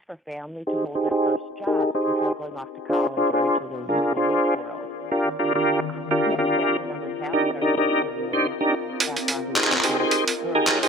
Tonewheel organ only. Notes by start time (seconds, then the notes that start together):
0.67 D#4 G4 G#4 C5
0.95 D#4 G4 G#4 C5
1.11 D#4 G4 G#4 C5
1.67 D#4 G4 G#4 A#4
1.95 D#4 G4 G#4 C5
2.89 D4 F4 G#4 C5
3.17 D4 F4 G#4 C5
3.33 D4 F4 G#4 C5
3.89 D4 F4 G#4 A#4
4.16 D4 F4 G#4 C5
5.11 D4 F4 G4 A#4
5.39 D4 F4 G4 A#4
5.55 D4 F4 G4 A#4
6.11 D4 F4 G4 A#4
6.38 D4 F4 G4 A#4
7.33 D4 D#4 G4 A#4
7.61 D4 D#4 G4 A#4
7.77 D4 D#4 G4 A#4
8.33 D4 D#4 G4 C5
8.61 D4 D#4 G4 A#4
9.56 D#4 G4 G#4 C5
9.84 D#4 G4 G#4 C5
10.00 D#4 G4 G#4 C5
10.55 D#4 G4 G#4 A#4
10.83 D#4 G4 G#4 C5